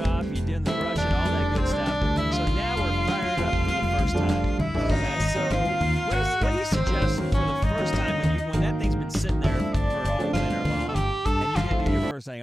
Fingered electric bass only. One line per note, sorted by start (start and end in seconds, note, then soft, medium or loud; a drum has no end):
0.05 0.19 F1 medium
0.35 0.63 F1 medium
0.96 1.10 E1 medium
1.11 1.42 F2 medium
1.41 1.69 F1 medium
1.71 1.99 C2 medium
2.01 2.43 D2 medium
2.47 2.75 C2 medium
2.77 3.05 F1 medium
3.23 muted fingered electric bass stroke soft
3.37 3.52 E1 medium
3.53 3.67 F1 medium
3.82 3.97 F1 medium
3.98 4.12 D2 medium
4.13 4.29 F2 medium
4.28 4.42 F1 medium
4.59 4.73 C2 medium
4.74 4.88 A1 medium
4.89 5.04 G#1 medium
5.20 5.34 G#1 medium
5.51 5.64 G#1 medium
5.81 5.95 D#2 medium
6.11 6.25 G#1 medium
6.41 6.55 G#2 medium
6.71 6.85 G#1 medium
7.02 7.16 G#2 loud
7.17 muted fingered electric bass stroke soft
7.32 7.46 G#1 medium
7.62 7.76 G#1 medium
7.78 muted fingered electric bass stroke soft
7.93 8.07 G#1 loud
8.23 8.37 D#2 medium
8.54 8.68 G#1 medium
8.83 8.97 G#2 medium
9.15 9.29 G#1 medium
9.29 muted fingered electric bass stroke soft
9.44 9.58 G1 medium
9.74 9.88 G1 medium
10.05 10.19 G1 medium
10.20 muted fingered electric bass stroke soft
10.34 10.49 G1 medium
10.50 muted fingered electric bass stroke soft
10.65 10.79 D2 medium
10.95 11.09 G1 medium
11.26 11.40 G2 medium
11.56 11.70 G1 medium
11.86 12.00 G2 loud
12.00 muted fingered electric bass stroke soft